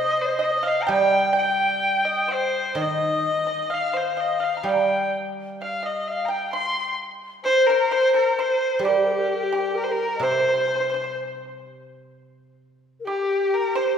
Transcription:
0.00 1.82 C3 soft
0.00 0.21 D#5 medium
0.00 0.23 D#5 loud
0.00 0.37 D#5 medium
0.20 0.43 C5 medium
0.20 0.45 C5 medium
0.39 0.62 D#5 medium
0.43 0.53 D#5 medium
0.43 0.69 D#5 medium
0.52 0.60 C5 medium
0.58 0.83 D#5 medium
0.63 0.86 F5 medium
0.68 0.85 F5 medium
0.81 0.91 A#5 medium
0.81 0.92 A#5 medium
0.87 3.70 G3 medium
0.87 1.31 G5 medium
0.87 1.35 G5 medium
0.87 1.36 G5 medium
1.33 2.01 G5 medium
1.33 1.99 G5 medium
1.38 2.35 G5 medium
2.05 2.27 D#5 medium
2.28 2.79 C5 medium
2.28 2.73 C5 medium
2.33 2.83 C5 medium
2.75 5.59 D#3 medium
2.75 3.43 D#5 medium
2.75 3.73 D#5 medium
2.81 3.75 D#5 medium
3.47 3.69 D#5 medium
3.70 3.92 F5 medium
3.70 4.67 F5 medium
3.70 3.99 F5 medium
3.93 4.16 C5 medium
3.93 4.22 C5 medium
4.17 4.40 D#5 medium
4.17 4.45 D#5 medium
4.40 4.56 F5 medium
4.44 4.70 F5 medium
4.57 4.64 A#5 soft
4.63 7.43 G3 soft
4.63 5.09 G5 medium
4.63 4.76 G5 medium
4.69 5.15 G5 medium
4.74 4.82 A#5 medium
4.81 5.14 G5 medium
5.61 5.85 F5 medium
5.61 5.82 F5 medium
5.61 5.87 F5 medium
5.83 6.26 D#5 medium
5.83 6.04 D#5 medium
5.83 6.09 D#5 medium
6.05 6.32 F5 medium
6.05 6.27 F5 medium
6.25 6.50 G5 medium
6.25 6.32 A#5 medium
6.30 6.52 G5 medium
6.30 6.53 G5 medium
6.53 6.95 C6 medium
7.44 7.87 C5 medium
7.44 7.68 C5 loud
7.44 7.66 C5 medium
7.67 7.94 A#4 medium
7.67 7.90 A#4 medium
7.90 8.33 C5 medium
7.90 8.12 C5 medium
7.90 8.14 C5 loud
8.14 8.35 A#4 medium
8.14 8.41 A#4 medium
8.35 8.82 C5 medium
8.35 8.80 C5 medium
8.40 8.84 C5 medium
8.79 11.62 G3 medium
8.79 8.90 G4 medium
8.85 9.49 G4 medium
8.85 9.79 G4 medium
8.85 8.98 A#4 medium
8.97 9.06 G4 medium
9.04 9.13 A#4 medium
9.12 9.21 G4 medium
9.19 9.30 A#4 medium
9.29 9.37 G4 medium
9.35 9.45 A#4 medium
9.43 9.77 G4 medium
9.52 10.17 G4 medium
9.75 9.88 A#4 medium
9.75 9.85 A#4 medium
9.83 9.93 C5 medium
9.89 10.12 A#4 medium
9.89 10.25 A#4 medium
10.16 13.06 C3 medium
10.16 10.23 D#5 soft
10.21 11.16 C5 medium
10.21 10.28 C5 medium
10.21 11.17 C5 medium
10.31 10.37 C5 soft
10.39 10.44 C5 medium
10.48 10.53 C5 soft
10.54 10.59 C5 soft
10.61 10.66 C5 soft
10.68 10.73 C5 soft
10.76 10.79 C5 soft
10.80 10.87 C5 soft
10.90 10.93 C5 soft
10.94 11.01 C5 soft
11.04 11.10 C5 soft
13.00 13.07 A#4 medium
13.05 13.97 G4 medium
13.05 13.56 G4 medium
13.05 13.72 G4 medium
13.54 13.78 A#4 medium
13.75 13.97 C5 medium
13.75 13.96 C5 medium

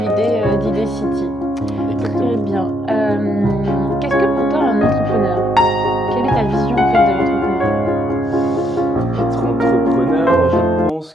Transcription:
0.00 0.27 C4 soft
0.00 0.27 D#4 soft
0.00 0.49 F#5 medium
0.07 0.39 G#3 soft
0.07 0.46 D#5 medium
0.27 0.45 C4 soft
0.27 0.45 D#4 soft
0.43 0.64 C#2 soft
0.43 3.07 C#5 medium
0.65 0.83 C#4 soft
0.65 0.83 F4 soft
0.84 1.14 G#3 soft
1.03 1.37 C#4 soft
1.03 1.37 F4 soft
1.41 1.58 C#4 soft
1.41 1.58 F4 soft
1.60 1.90 G#2 soft
1.78 1.95 C#4 soft
1.78 1.95 F4 soft
1.97 2.15 G#2 soft
2.14 2.32 C#4 soft
2.14 2.32 F4 soft
2.33 2.63 G#3 soft
2.51 2.85 C#4 soft
2.51 2.86 F4 soft
2.90 3.07 C#4 soft
2.90 3.07 F4 soft
3.08 3.37 G#2 soft
3.26 3.42 C#4 soft
3.26 3.42 F4 soft
3.44 3.67 C#2 medium
3.67 3.88 G#3 soft
3.67 3.88 C#4 soft
3.67 3.88 F4 soft
3.89 4.10 G#3 soft
3.89 4.11 C#4 soft
3.89 4.11 F4 soft
4.11 4.34 G#3 soft
4.11 4.34 C#4 soft
4.11 4.34 F4 soft
4.11 4.82 C#5 medium
4.37 4.57 G#3 soft
4.37 4.57 C#4 soft
4.37 4.58 F4 soft
4.59 4.81 G#3 soft
4.59 4.81 C#4 soft
4.59 4.81 F4 medium
4.81 5.07 G#1 medium
4.81 5.58 D#5 medium
5.09 5.32 G#3 soft
5.09 5.32 C4 soft
5.09 5.32 F#4 soft
5.35 5.57 G#3 soft
5.35 5.57 C4 soft
5.35 5.58 F#4 soft
5.57 5.80 G#3 soft
5.57 5.81 C4 soft
5.57 5.81 F#4 soft
5.57 6.28 A#5 medium
5.84 6.04 G#3 soft
5.84 6.05 C4 soft
5.84 6.05 F#4 soft
6.08 6.28 G#3 soft
6.08 6.28 C4 soft
6.08 6.28 F#4 soft
6.28 6.52 C#2 medium
6.28 6.80 G#5 medium
6.53 6.73 G#3 soft
6.53 6.73 C#4 soft
6.53 6.73 F4 medium
6.75 6.95 G#3 soft
6.75 6.95 C#4 soft
6.75 6.95 F4 soft
6.75 6.95 F#5 medium
6.95 7.16 G#3 soft
6.95 7.16 C#4 soft
6.95 7.17 F4 medium
6.95 7.62 F5 medium
7.18 7.38 G#3 soft
7.18 7.39 C#4 soft
7.18 7.39 F4 soft
7.42 7.61 G#3 soft
7.42 7.61 C#4 soft
7.42 7.61 F4 medium
7.60 7.84 G#2 medium
7.60 8.63 C#5 medium
7.86 8.06 G#3 soft
7.86 8.06 C#4 soft
7.86 8.06 F4 medium
8.09 8.29 G#3 soft
8.09 8.29 C#4 soft
8.09 8.30 F4 soft
8.32 8.52 G#3 soft
8.32 8.52 C#4 soft
8.32 8.52 F4 soft
8.56 8.74 G#3 soft
8.56 8.74 C#4 soft
8.56 8.75 F4 soft
8.76 8.95 G#3 soft
8.76 8.95 C#4 soft
8.76 8.95 F4 soft
8.95 9.16 A#1 medium
9.18 9.37 A#3 soft
9.18 9.37 C#4 soft
9.18 9.38 F4 soft
9.41 9.60 A#3 soft
9.41 9.60 C#4 soft
9.41 9.60 F4 soft
9.60 9.81 A#3 soft
9.60 9.82 C#4 soft
9.60 9.82 F4 medium
9.60 10.27 A#4 medium
9.85 10.04 A#3 soft
9.85 10.04 C#4 soft
9.85 10.05 F4 soft
10.07 10.27 A#3 soft
10.07 10.27 C#4 soft
10.07 10.27 F4 soft
10.27 10.52 F2 medium
10.27 10.89 C5 medium
10.52 10.75 A3 soft
10.52 10.75 D#4 soft
10.52 10.75 F4 soft
10.77 10.89 A3 soft
10.77 10.89 D#4 soft
10.77 10.89 F4 soft

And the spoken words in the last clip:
l'idée d'Idée City. Exactement. Très bien. Euh, Qu'est-ce que pour toi un entrepreneur? Quelle est ta vision en fait de l'entrepreneuriat? Être entrepreneur, je pense